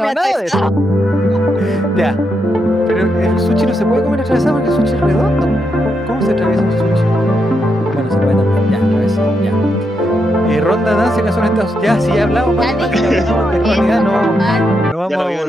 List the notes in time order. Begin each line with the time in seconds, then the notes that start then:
0.53 G2 G3 A3 G4 A4 B4
0.77 D4
0.89 G2 G3 A3 G4 B4
1.13 D4
1.24 G2 G3 A3 G4 B4
1.48 D4
1.60 G2 G3 A3 G4 D5
1.84 D4
1.95 G2 G3 A3 G4 B4
2.19 D4
2.31 G3
2.42 F2 F3 A3 F4 A4 C5
2.55 A4
2.66 A3
2.78 A3 F4 C5
2.90 A4
3.02 A3
3.13 A3 F4 C5
3.26 A4
3.37 A3
3.49 A3 F4 D5
3.61 A4
3.73 A3
3.84 A3 F4 C5
3.97 A4
4.08 A3
4.31 D2 D3 C4 F4 D5
4.44 A3
4.67 D3 C4 F4 D5
4.79 A3
5.02 D3 C4 F4 D5
5.15 A3
5.38 D3 C4 F4 E5
5.50 A3
5.73 D3 C4 F4 D5
5.86 A3
6.09 F4
6.20 A2 E3 G3 A3 G4 C5
6.44 E4
6.56 A2 G3 A3 G4 C5
6.80 E4
6.91 A2 G3 A3 G4 C5
7.15 E4
7.27 A2 G3 A3 G4 D5
7.51 C4
7.62 A2 A3 G4 C5
7.86 A4
7.98 C4
8.09 G2 G3 A3 G4 A4 B4
8.22 D4
8.33 G3
8.45 G2 A3 G4 B4
8.57 D4
8.69 G3
8.80 G2 A3 G4 B4
8.93 D4
9.04 G3
9.16 G2 A3 G4 D5
9.27 D4
9.40 G3
9.51 G2 A3 G4 B4
9.63 D4
9.75 G3
9.98 F2 F3 A3 F4 A4 C5
10.11 A3
10.34 A3 F4 A4 C5
10.45 A3
10.69 A3 F4 A4 C5
10.82 A3
11.05 A3 F4 A4 D5
11.16 A3
11.40 A3 F4 A4 C5
11.53 A3
11.76 A4
11.87 D2 D3 A3 C4 F4 D5
12.11 F4
12.23 D3 A3 C4 F4 D5
12.47 F4
12.58 D3 A3 C4 F4 D5
12.82 F4
12.94 D3 A3 C4 F4 E5
13.18 F4
13.29 D3 A3 C4 F4 D5
13.53 F4
13.65 A3
13.76 A2 E3 A3 G4 C5
13.89 E4
14.00 G3
14.12 A2 A3 G4 C5
14.23 E4
14.36 G3
14.47 A2 A3 G4 C5
14.60 E4
14.71 G3
14.83 A2 A3 G4 D5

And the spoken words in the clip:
no, nada de eso. ya. Pero el sushi no se puede comer atravesado porque el sushi es redondo. ¿Cómo se atraviesa un sushi? Bueno, se puede también. Ya, atravesado, ya. Eh, Ronda Dan se casó en Estados Unidos. Ya, si ya hablamos, Mati, Mati, hablamos de Ronnie Dan, no vamos, no vamos a volver.